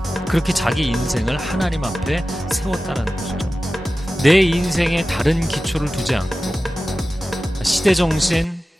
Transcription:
Already playing: F#3 C#4 F#4 C#5 F#5
0.05 F#1 F#2, open hi-hat
0.16 F#3, cross-stick, closed hi-hat
0.27 F#2, kick, closed hi-hat
0.38 C#3, closed hi-hat
0.49 F#1 F#3, open hi-hat
0.61 F#2, closed hi-hat
0.72 kick, cross-stick, closed hi-hat
0.83 F#2, closed hi-hat
0.94 E1 F#2, cross-stick, open hi-hat
1.05 F#3, closed hi-hat
1.16 F#2, kick, closed hi-hat
1.28 C#3, cross-stick, closed hi-hat
1.39 G1 F#3, open hi-hat
1.50 G1 F#2, closed hi-hat
1.61 F#2, kick, closed hi-hat
1.73 F#2, closed hi-hat
1.84 F#1 F#2, open hi-hat
1.95 F#3, cross-stick
2.06 F#2, kick, closed hi-hat
2.17 C#3, closed hi-hat
2.28 F#1 F#3, open hi-hat
2.40 F#2, closed hi-hat
2.51 F#2, kick, cross-stick, closed hi-hat
2.62 F#2, closed hi-hat
2.73 F#1 F#2, cross-stick, open hi-hat
2.85 F#3, closed hi-hat
2.96 F#2, kick, closed hi-hat
3.07 C#3, cross-stick, closed hi-hat
3.18 F#1 F#3, open hi-hat
3.29 F#1 F#2, closed hi-hat
3.40 F#2, kick, closed hi-hat
3.52 F#2, closed hi-hat
3.63 F#1 F#2, open hi-hat
3.74 F#3, cross-stick, closed hi-hat
3.85 F#2, kick, closed hi-hat, tambourine
3.97 C#3, closed hi-hat, tambourine
4.08 F#1 F#3, open hi-hat
4.19 F#2, closed hi-hat, tambourine
4.30 F#2, kick, cross-stick, closed hi-hat, tambourine
4.41 F#2, closed hi-hat, tambourine
4.52 E1 F#2, cross-stick, open hi-hat
4.64 F#3, closed hi-hat, tambourine
4.75 F#2, kick, closed hi-hat, tambourine
4.86 C#3, cross-stick, closed hi-hat, tambourine
4.97 G1 F#3, open hi-hat
5.08 G1 F#2, closed hi-hat, tambourine
5.20 F#2, kick, closed hi-hat, tambourine
5.31 F#2, closed hi-hat, tambourine
5.42 F#1 F#2, open hi-hat
5.53 F#3, cross-stick, closed hi-hat, tambourine
5.64 F#2, kick, closed hi-hat, tambourine
5.76 C#3, closed hi-hat, tambourine
5.87 F#1 F#3, open hi-hat
5.98 F#2, closed hi-hat, tambourine
6.09 kick, cross-stick, closed hi-hat, tambourine
6.20 F#2, closed hi-hat, tambourine
6.31 F#1 F#2, cross-stick, open hi-hat
6.43 F#3, closed hi-hat, tambourine
6.54 F#2, kick, closed hi-hat, tambourine
6.65 C#3, cross-stick, closed hi-hat, tambourine
6.76 F#1 F#3, open hi-hat
6.88 F#1 F#2, closed hi-hat, tambourine
6.99 F#2, kick, closed hi-hat, tambourine
7.10 F#2, closed hi-hat, tambourine
7.21 F#1 F#2, open hi-hat
7.32 F#3, cross-stick, closed hi-hat, tambourine
7.43 F#2, kick, closed hi-hat, tambourine
7.55 C#3, closed hi-hat, tambourine
7.66 F#1 F#3, open hi-hat
7.77 F#2, closed hi-hat, tambourine
7.88 F#2, kick, cross-stick, closed hi-hat, tambourine
8.00 F#2, closed hi-hat, tambourine
8.10 E1 F#2, cross-stick, open hi-hat
8.22 F#3, closed hi-hat, tambourine
8.33 F#2, kick, closed hi-hat, tambourine

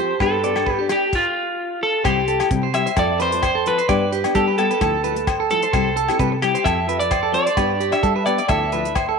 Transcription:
Already playing: F3 G4 C5
0.00 C4 F4 A4
0.20 G2 B3 D4 G4 A4 B4, kick, cross-stick, low agogo
0.44 B3 D4 G4 D5, closed hi-hat
0.56 D4 G4, cross-stick, low agogo
0.66 B4, kick
0.75 G4
0.81 D4
0.89 D4 G4, muted steel-string acoustic guitar stroke, cross-stick, closed hi-hat, low agogo
1.13 F4, kick, crash
1.83 A4
2.04 C2 G3 C4 E4 G4 C5, muted steel-string acoustic guitar stroke, kick, cross-stick, closed hi-hat, low agogo
2.28 A4, closed hi-hat
2.40 E4 G4, muted steel-string acoustic guitar stroke, cross-stick, closed hi-hat, low agogo
2.51 C3 G3 C4 E4 G4, kick, closed hi-hat
2.63 C5
2.74 G3 C4 E4 G4 E5, cross-stick, closed hi-hat, low agogo
2.86 C5, closed hi-hat
2.97 F2 F3 C4 F4 A4 D5, kick, cross-stick, closed hi-hat, low agogo
3.19 F3 C4 F4 A4 B4 C5, closed hi-hat
3.32 C4 F4 A4, closed hi-hat
3.43 C5, kick, cross-stick, closed hi-hat, low agogo
3.55 A4
3.66 F3 C4 F4 A4 B4, closed hi-hat
3.78 C5, closed hi-hat
3.89 G2 G3 B3 D4 G4 D5, kick, cross-stick, closed hi-hat, low agogo
4.12 G4, closed hi-hat
4.23 B3 D4 G4, cross-stick, closed hi-hat, low agogo
4.34 G3 B3 D4 G4 A4, kick, closed hi-hat
4.48 B4
4.58 G3 B3 D4 G4 A4, closed hi-hat, low agogo
4.71 B4, closed hi-hat
4.81 D2 F3 A3 E4 A4, kick, cross-stick, closed hi-hat, low agogo
5.03 F3 A3 E4 A4 B4, closed hi-hat
5.15 A3 A4, muted steel-string acoustic guitar stroke, closed hi-hat
5.27 C5, kick, cross-stick, closed hi-hat, low agogo
5.40 A4
5.50 F3 A3 E4 A4, closed hi-hat
5.62 C5, closed hi-hat
5.73 C2 G3 C4 E4 G4 C5, kick, cross-stick, closed hi-hat, low agogo
5.96 A4, closed hi-hat
6.08 C4 E4 G4, cross-stick, closed hi-hat, low agogo
6.19 C3 G3 C4 E4 G4 B4, kick, closed hi-hat
6.32 muted clean electric guitar stroke
6.42 G3 C4 E4 G4, cross-stick, closed hi-hat, low agogo
6.55 C5, closed hi-hat
6.64 F2 F3 C4 F4 A4 E5, muted steel-string acoustic guitar stroke, kick, cross-stick, closed hi-hat, low agogo
6.87 F3 C4 F4 A4 B4, closed hi-hat
6.99 F4 A4 D5, closed hi-hat
7.11 C5, kick, cross-stick, closed hi-hat, low agogo
7.23 A4
7.32 F3 C4 F4 A4 D5, closed hi-hat
7.46 C5, closed hi-hat
7.56 G2 B3 D4 G4 B4, kick, cross-stick, closed hi-hat, low agogo
7.80 G4, closed hi-hat
7.91 D4 G4 E5, cross-stick, closed hi-hat, low agogo
8.03 G3 D4 G4 A4, kick, closed hi-hat
8.16 B4
8.26 B3 D4 G4 D5, closed hi-hat, low agogo
8.38 D5, closed hi-hat
8.48 D2 F3 A3 E4 A4 E5, kick, cross-stick, closed hi-hat, low agogo
8.72 F3 A3 E4 B4, closed hi-hat
8.85 A3 E4, closed hi-hat
8.95 C5, kick, cross-stick, closed hi-hat, low agogo
9.09 A4

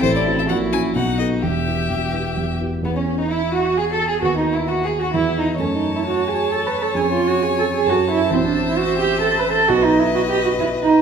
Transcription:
0.01 A1 A2 E4 A4 C5
0.16 D5
0.26 C4 E4 F#4
0.39 E5
0.48 A#1 A#2 E4 F#4 F#5
0.73 C#4 E4 F#4 G#5
0.95 B1 B2 D#4 F#4 F#5
1.19 B3 D#4 A4 D#5
1.43 E1 E2 G4 E5
1.66 B3 E4 G4
1.90 E1 E2
2.13 B3 E4 G4
2.37 E1 E2
2.61 B3 E4 G4
2.82 E2 B3 E4 G#4
2.96 C#4
3.18 D#4
3.31 E4
3.52 F#4
3.77 G#4
3.92 A4
4.06 G#4
4.22 D#2 B3 F#4
4.38 D#4
4.52 E4
4.68 F#4
4.84 G#4
4.99 F#4
5.13 E2 B3 E4 G#4
5.38 D#4
5.58 F#2 A3 C#4 A4 A5
5.62 C#5
5.73 D#4
5.96 E4
6.06 F#4
6.28 G#4
6.52 A4
6.67 B4
6.82 A4
6.95 F2 C#4 G#4 G#5
7.13 F4
7.27 F#4
7.43 G#4
7.59 A4
7.74 G#4
7.86 F#2 C#4 F#4 A4 A5
8.11 E4
8.31 A1 C4 E4 F#4 C5 E5
8.45 D4
8.69 E4
8.77 F#4
9.00 G4
9.22 A4
9.39 B4
9.52 A4
9.68 B1 B3 D#4 F#4 B4 D#5
9.84 D#4
9.99 E4
10.15 F#4
10.30 G4
10.45 F#4
10.59 E4
10.83 D#4

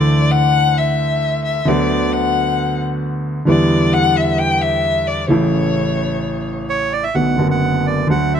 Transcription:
Already playing: D2 D3 E3 A3 D4 A4 D5
0.31 F#5
0.77 E5
1.45 E5
1.65 D2 D3 F#3 B3 F#4 D5
2.13 F#5
3.45 E2 D3 E3 G3 B3 E4 D5
3.93 F#5
4.17 E5
4.39 G5
4.62 E5
5.07 D5
5.28 A1 A2 C#3 E3 A3 E4 C#5
6.70 C#5
6.93 D5
7.03 E5
7.14 B1 B2 D3 A3 B3 F#4 F#5
7.36 F#1 F#2 D3 A3 B3
7.41 F#4
7.51 F#5
7.86 D5
8.07 D2 D3 F#3 A3 F#4 F#5
8.34 E5

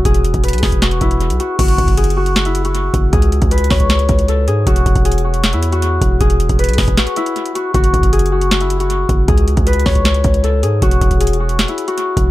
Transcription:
Already playing: E4 F#4
0.05 E1 G#4, kick, closed hi-hat
0.14 closed hi-hat
0.25 closed hi-hat
0.34 E1, kick, closed hi-hat
0.44 B4, closed hi-hat
0.48 closed hi-hat
0.53 B1, closed hi-hat
0.58 closed hi-hat
0.63 E1 G#4, kick, snare, open hi-hat
0.72 kick, closed hi-hat
0.82 F#4, snare, closed hi-hat
0.91 closed hi-hat
1.01 E1 E4, kick, closed hi-hat
1.11 closed hi-hat
1.21 closed hi-hat
1.30 B1, closed hi-hat
1.40 F#4, closed hi-hat
1.59 F#1 F#4, kick, closed hi-hat, crash
1.68 closed hi-hat
1.78 F#1, kick, closed hi-hat
1.88 kick, closed hi-hat
1.97 G#4, closed hi-hat
2.04 closed hi-hat
2.10 closed hi-hat
2.17 F#4
2.26 closed hi-hat
2.36 snare, closed hi-hat
2.45 E4, closed hi-hat
2.55 closed hi-hat
2.65 F#4, closed hi-hat
2.75 closed hi-hat
2.94 F#1, kick, closed hi-hat
3.13 C#2 G#4, kick, closed hi-hat
3.22 closed hi-hat
3.32 closed hi-hat
3.42 C#2, kick, closed hi-hat
3.51 B4, closed hi-hat
3.58 closed hi-hat
3.64 closed hi-hat
3.70 C#2 C#5, kick, snare, open hi-hat
3.80 kick, closed hi-hat
3.90 snare, closed hi-hat
3.99 closed hi-hat
4.09 C#2, kick, closed hi-hat
4.19 closed hi-hat
4.28 A4, closed hi-hat
4.47 G#2 G#4, closed hi-hat
4.67 E1 F#4, kick, closed hi-hat
4.76 closed hi-hat
4.86 E1, kick, closed hi-hat
4.95 E1, kick, closed hi-hat
5.05 G#4, closed hi-hat
5.12 closed hi-hat
5.18 closed hi-hat
5.25 F#4
5.34 closed hi-hat
5.44 snare, closed hi-hat
5.53 E2 E4, closed hi-hat
5.63 closed hi-hat
5.72 F#4, closed hi-hat
5.82 closed hi-hat
6.01 E1, kick, closed hi-hat
6.21 E1 G#4, kick, closed hi-hat
6.30 closed hi-hat
6.40 closed hi-hat
6.49 E1, kick, closed hi-hat
6.59 B4, closed hi-hat
6.64 closed hi-hat
6.69 B1, closed hi-hat
6.73 closed hi-hat
6.78 E1 G#4, kick, snare, open hi-hat
6.88 E1, kick, closed hi-hat
6.97 F#4, snare, closed hi-hat
7.07 closed hi-hat
7.16 E4, closed hi-hat
7.26 closed hi-hat
7.36 closed hi-hat
7.46 closed hi-hat
7.55 F#4, closed hi-hat
7.74 F#1 F#4, kick, closed hi-hat
7.84 closed hi-hat
7.94 F#1, kick, closed hi-hat
8.03 kick, closed hi-hat
8.13 G#4, closed hi-hat
8.19 closed hi-hat
8.26 closed hi-hat
8.32 F#4
8.41 closed hi-hat
8.51 snare, closed hi-hat
8.61 E4, closed hi-hat
8.70 closed hi-hat
8.80 F#4, closed hi-hat
8.90 closed hi-hat
9.09 F#1, kick, closed hi-hat
9.28 C#2 G#4, kick, closed hi-hat
9.38 closed hi-hat
9.48 closed hi-hat
9.57 C#2, kick, closed hi-hat
9.67 B4, closed hi-hat
9.73 closed hi-hat
9.80 closed hi-hat
9.86 C#2 C#5, kick, snare, open hi-hat
9.95 kick, closed hi-hat
10.05 snare, closed hi-hat
10.14 closed hi-hat
10.24 C#2, kick, closed hi-hat
10.34 closed hi-hat
10.44 A4, closed hi-hat
10.63 G#2 G#4, closed hi-hat
10.82 E1 F#4, kick, closed hi-hat
10.91 closed hi-hat
11.01 E1, kick, closed hi-hat
11.11 kick, closed hi-hat
11.21 G#4, closed hi-hat
11.27 closed hi-hat
11.33 closed hi-hat
11.40 F#4
11.49 closed hi-hat
11.59 snare, closed hi-hat
11.68 E4, closed hi-hat
11.78 closed hi-hat
11.88 F#4, closed hi-hat
11.98 closed hi-hat
12.17 E1, kick, closed hi-hat

